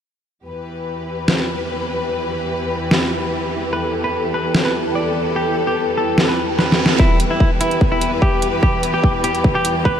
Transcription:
0.46 E2 E3 E4 G4 B4
0.55 G4 B4
1.28 snare
1.40 G5
2.91 snare
3.73 A4 B4
4.04 B4
4.34 B4
4.55 snare
4.65 B4
4.95 D5
5.36 G4
5.67 G4
5.97 A4
6.18 snare, reverse cymbal
6.29 B4
6.59 B4, snare
6.72 snare
6.86 snare
6.99 E2 E3 E4 G4 B4, kick, riser
7.20 closed hi-hat
7.31 E4
7.40 kick
7.61 E4, closed hi-hat
7.71 closed hi-hat
7.81 kick
7.92 E4
8.01 closed hi-hat
8.22 G4, kick
8.42 closed hi-hat
8.63 G4, kick
8.83 closed hi-hat
8.94 G4
9.04 kick
9.24 G4, closed hi-hat
9.35 closed hi-hat
9.44 kick
9.55 G4
9.65 closed hi-hat
9.85 B4, kick

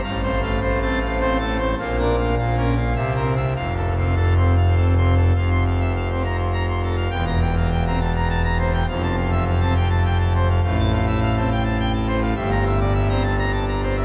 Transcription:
0.03 A1 A2 F5
0.23 C5
0.42 A3 F5
0.61 C5
0.82 C4 A5
1.01 F5
1.20 C4 C5
1.40 A3 A5
1.59 C5
1.79 A#1 A#2 F5
1.99 D4 A#4
2.18 F5
2.37 A#1 A#2 F5
2.57 C#4 A#4
2.76 F5
2.95 C2 C3 E5
3.16 C4 A#4
3.36 E5
3.56 F1 F2 F5
3.76 A4
3.97 C3 F5
4.16 A4
4.37 C4 C6
4.57 F5
4.76 C4 A4
4.97 C3 C6
5.15 A4
5.35 F1 F2 F5
5.50 C6
5.66 F5
5.80 E5
5.95 F5
6.10 C4 C6
6.24 A#5
6.39 C6
6.53 A#5
6.68 C6
6.83 A4
6.97 F5
7.10 E1 E2 G5
7.27 A#5
7.42 G5
7.56 F5
7.71 G5
7.86 C4 A#5
8.00 A5
8.16 A#5
8.30 A5
8.44 A#5
8.59 C5
8.74 G5
8.88 F1 F2 F5
9.03 A5
9.17 F5
9.32 E5
9.46 F5
9.61 C4 A5
9.76 G5
9.90 A5
10.05 G5
10.20 A5
10.35 C5
10.49 F5
10.63 A1 A2 F5
10.79 A5
10.93 F5
11.08 E5
11.23 F5
11.37 C4 A5
11.51 G5
11.64 A5
11.80 G5
11.94 A5
12.08 C5
12.22 F5
12.35 G1 G2 E5
12.51 A#5
12.67 E5
12.80 D5
12.95 E5
13.09 C4 A#5
13.24 A5
13.38 A#5
13.52 A5
13.68 A#5
13.83 C5
13.97 E5

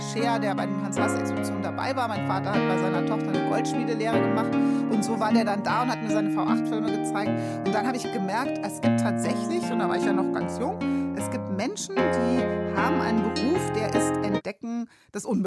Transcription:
Already playing: C#3 G#3 C#4
0.19 C#4
0.58 G#3
0.96 G#2 G#3 C#4 F4
1.37 G#3
2.15 C#3
2.54 D#3 A#3
2.94 C#4
3.33 C#4 G4
3.74 C#4
4.12 A#2 A#3 C#4 G4
4.52 C#4
4.93 G4
5.30 A#3
5.69 D#3
6.09 D#4
6.48 A#3
6.88 G4
7.25 A#2
7.66 G4
8.04 G4
8.45 D#4
8.83 A#2
9.24 G#3
9.62 F3
10.02 C#4
10.41 F2
10.81 C#4
11.19 G#2
11.97 F2 C4 G#4
12.36 G#3 C4
12.76 F3 C4 D#4 G#4
13.18 C4
13.36 D#4
13.55 C3 G#4
13.93 C4 D#4 G#4
14.32 D#4 A#4

